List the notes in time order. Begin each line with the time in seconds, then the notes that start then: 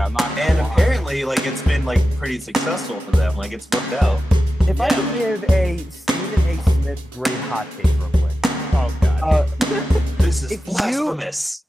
0.05 closed hi-hat
0.20 snare, clap
0.34 closed hi-hat
0.48 kick, open hi-hat
0.64 closed hi-hat
0.78 kick, closed hi-hat
0.94 closed hi-hat
1.07 closed hi-hat
1.23 closed hi-hat
1.37 snare, clap
1.52 closed hi-hat
1.66 kick, closed hi-hat
1.82 closed hi-hat
1.95 kick, closed hi-hat
2.11 closed hi-hat
2.25 closed hi-hat
2.41 closed hi-hat
2.56 snare, clap
2.70 closed hi-hat
2.84 closed hi-hat
3.00 closed hi-hat
3.13 kick, closed hi-hat
3.29 closed hi-hat
3.42 closed hi-hat
3.59 closed hi-hat
3.73 snare, clap
3.88 closed hi-hat
4.01 kick, closed hi-hat
4.17 closed hi-hat
4.31 kick, closed hi-hat
4.46 closed hi-hat
4.61 kick, closed hi-hat
4.76 closed hi-hat
4.91 snare, clap
5.06 closed hi-hat
5.19 closed hi-hat
5.35 closed hi-hat
5.49 kick, closed hi-hat
5.65 closed hi-hat
5.78 closed hi-hat
5.94 closed hi-hat
6.09 snare, clap
6.24 closed hi-hat
6.37 kick, closed hi-hat
6.53 closed hi-hat
6.66 kick, closed hi-hat
6.82 closed hi-hat
6.96 closed hi-hat
7.12 closed hi-hat
7.26 snare, clap
7.41 closed hi-hat
7.55 closed hi-hat
7.71 closed hi-hat
7.84 kick, closed hi-hat
8.00 closed hi-hat
8.13 kick, closed hi-hat
8.30 closed hi-hat
8.44 snare, clap
8.59 closed hi-hat
8.73 kick, closed hi-hat
8.88 closed hi-hat
9.02 kick, closed hi-hat
9.17 closed hi-hat
9.31 kick, closed hi-hat
9.47 closed hi-hat
9.62 snare, clap
9.77 closed hi-hat
9.90 kick, closed hi-hat
10.06 closed hi-hat
10.20 kick, closed hi-hat
10.36 closed hi-hat
10.49 closed hi-hat
10.65 closed hi-hat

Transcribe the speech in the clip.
I'm not gonna And lie. apparently, like it's been like pretty successful for them. Like it's worked out. If I could like- give a Stephen A. Smith great hot take real quick. Oh god. Uh, This is If you- blasphemous.